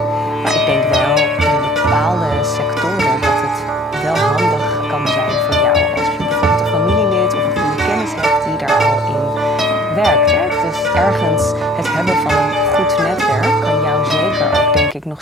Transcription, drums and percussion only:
0.45 tabla te medium
0.58 tabla te medium
0.70 tabla ke medium
0.81 tabla te medium
0.92 tabla na medium
0.92 tabla ge medium
1.39 tabla na medium
1.39 tabla ge medium
1.61 tabla te medium
1.84 tabla na loud
1.84 tabla ge medium
2.31 tabla tin medium
2.31 tabla ge medium
2.77 tabla te medium
2.88 tabla te medium
2.99 tabla ke medium
3.11 tabla te medium
3.22 tabla na medium
3.22 tabla ge medium
3.69 tabla na medium
4.14 tabla na medium
4.60 tabla tin medium
5.05 tabla te medium
5.17 tabla te medium
5.28 tabla ke medium
5.40 tabla te medium
5.51 tabla na medium
5.51 tabla ge medium
5.75 tabla ge soft
5.97 tabla te medium
6.08 tabla te medium
6.20 tabla ke medium
6.32 tabla te medium
6.43 tabla na loud
6.43 tabla ge medium
6.89 tabla tin medium
6.89 tabla ge medium
7.34 tabla te medium
7.45 tabla te medium
7.57 tabla ke medium
7.68 tabla te medium
7.79 tabla na medium
7.79 tabla ge medium
8.24 tabla na medium
8.69 tabla na medium
9.14 tabla tin medium
9.37 tabla na medium
9.59 tabla te medium
9.71 tabla te medium
9.82 tabla ke medium
9.94 tabla te medium
10.05 tabla na medium
10.05 tabla ge medium
10.27 tabla ge medium
10.50 tabla na medium
10.95 tabla na loud
10.95 tabla ge medium
11.39 tabla tin medium
11.39 tabla ge medium
11.61 tabla na medium
11.84 tabla te medium
11.96 tabla te medium
12.07 tabla ke medium
12.18 tabla te medium
12.30 tabla na medium
12.30 tabla ge medium
12.74 tabla na medium
13.18 tabla te medium
13.41 tabla te medium
13.63 tabla tin medium
14.07 tabla te medium
14.19 tabla te medium
14.30 tabla ke medium
14.41 tabla te medium
14.53 tabla na medium
14.53 tabla ge medium
14.75 tabla ge medium

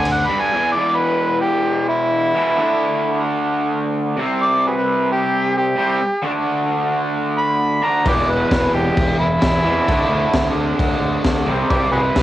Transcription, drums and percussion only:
0.05 ride medium
8.06 kick loud
8.06 crash medium
8.51 kick loud
8.51 snare loud
8.51 crash medium
8.97 kick loud
8.97 crash medium
9.42 kick loud
9.42 snare loud
9.42 crash medium
9.88 kick loud
9.88 crash medium
10.33 kick loud
10.33 snare loud
10.33 crash medium
10.79 kick loud
10.79 crash medium
11.24 kick loud
11.24 snare loud
11.24 crash medium
11.70 kick loud
11.70 crash medium
12.16 kick loud
12.16 snare loud
12.16 crash medium

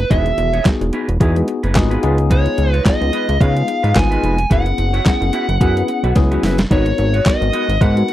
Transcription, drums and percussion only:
0.11 kick loud
0.11 closed hi-hat medium
0.26 closed hi-hat medium
0.38 closed hi-hat medium
0.54 closed hi-hat soft
0.65 kick loud
0.65 snare loud
0.65 clap medium
0.65 closed hi-hat medium
0.81 closed hi-hat soft
0.93 closed hi-hat medium
1.09 closed hi-hat medium
1.20 kick loud
1.20 closed hi-hat medium
1.36 closed hi-hat medium
1.48 closed hi-hat medium
1.64 closed hi-hat medium
1.75 kick loud
1.75 snare loud
1.75 clap medium
1.75 closed hi-hat medium
1.91 closed hi-hat medium
2.03 closed hi-hat medium
2.18 closed hi-hat medium
2.31 kick loud
2.31 closed hi-hat medium
2.46 closed hi-hat medium
2.58 closed hi-hat medium
2.74 closed hi-hat soft
2.86 kick loud
2.86 snare loud
2.86 clap medium
2.86 closed hi-hat medium
3.02 closed hi-hat soft
3.13 closed hi-hat medium
3.29 closed hi-hat medium
3.41 kick loud
3.41 closed hi-hat medium
3.57 closed hi-hat medium
3.68 closed hi-hat medium
3.84 closed hi-hat medium
3.96 kick loud
3.96 snare loud
3.96 clap medium
3.96 closed hi-hat medium
4.12 closed hi-hat medium
4.24 closed hi-hat medium
4.38 closed hi-hat medium
4.51 kick loud
4.51 closed hi-hat medium
4.66 closed hi-hat medium
4.78 closed hi-hat medium
4.94 closed hi-hat soft
5.06 kick loud
5.06 snare loud
5.06 clap medium
5.06 closed hi-hat medium
5.22 closed hi-hat medium
5.33 closed hi-hat medium
5.49 closed hi-hat medium
5.61 kick loud
5.61 closed hi-hat medium
5.77 closed hi-hat medium
5.88 closed hi-hat medium
6.04 closed hi-hat medium
6.16 kick loud
6.16 snare medium
6.16 closed hi-hat medium
6.32 closed hi-hat medium
6.43 snare loud
6.43 open hi-hat medium
6.58 snare loud
6.58 closed hi-hat medium
6.71 kick loud
6.71 closed hi-hat medium
6.86 closed hi-hat medium
6.98 closed hi-hat medium
7.14 closed hi-hat soft
7.26 kick loud
7.26 snare loud
7.26 clap medium
7.26 closed hi-hat medium
7.42 closed hi-hat soft
7.53 closed hi-hat medium
7.70 closed hi-hat medium
7.81 kick loud
7.81 closed hi-hat medium
7.97 closed hi-hat medium
8.08 closed hi-hat medium

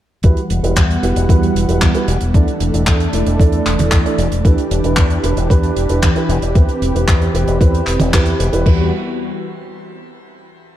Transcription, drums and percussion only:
0.23 kick loud
0.23 closed hi-hat medium
0.37 closed hi-hat soft
0.50 closed hi-hat medium
0.64 closed hi-hat medium
0.76 kick loud
0.76 clap loud
0.76 closed hi-hat medium
0.91 closed hi-hat soft
1.03 closed hi-hat medium
1.16 closed hi-hat medium
1.29 kick loud
1.29 closed hi-hat medium
1.43 closed hi-hat soft
1.56 closed hi-hat medium
1.69 closed hi-hat medium
1.82 kick loud
1.82 clap loud
1.82 closed hi-hat medium
1.94 closed hi-hat soft
2.08 closed hi-hat loud
2.21 closed hi-hat medium
2.34 kick loud
2.34 closed hi-hat medium
2.48 closed hi-hat soft
2.60 closed hi-hat loud
2.74 closed hi-hat medium
2.87 kick loud
2.87 clap loud
2.87 closed hi-hat medium
3.00 closed hi-hat soft
3.13 closed hi-hat medium
3.26 closed hi-hat medium
3.40 kick loud
3.40 closed hi-hat medium
3.52 closed hi-hat soft
3.66 clap medium
3.66 closed hi-hat medium
3.79 closed hi-hat medium
3.79 high tom soft
3.91 kick loud
3.91 clap loud
3.91 closed hi-hat medium
4.06 closed hi-hat soft
4.18 closed hi-hat medium
4.32 closed hi-hat medium
4.45 kick loud
4.45 closed hi-hat medium
4.58 closed hi-hat soft
4.71 closed hi-hat medium
4.84 closed hi-hat medium
4.97 kick loud
4.97 clap loud
4.97 closed hi-hat medium
5.10 closed hi-hat soft
5.24 closed hi-hat medium
5.37 closed hi-hat medium
5.50 kick loud
5.50 closed hi-hat medium
5.63 closed hi-hat soft
5.76 closed hi-hat medium
5.89 closed hi-hat medium
6.02 kick loud
6.02 clap loud
6.02 closed hi-hat medium
6.16 closed hi-hat soft
6.29 closed hi-hat medium
6.42 closed hi-hat medium
6.55 kick loud
6.55 closed hi-hat medium
6.69 closed hi-hat soft
6.82 closed hi-hat medium
6.96 closed hi-hat medium
7.08 kick loud
7.08 clap loud
7.08 closed hi-hat medium
7.22 closed hi-hat soft
7.35 closed hi-hat medium
7.48 closed hi-hat medium
7.61 kick loud
7.61 closed hi-hat medium
7.74 closed hi-hat soft
7.87 clap medium
7.87 closed hi-hat loud
8.00 closed hi-hat medium
8.00 high tom medium
8.13 kick loud
8.13 clap loud
8.13 closed hi-hat medium
8.26 closed hi-hat soft
8.40 closed hi-hat medium
8.53 closed hi-hat medium
8.66 kick loud
8.66 crash medium

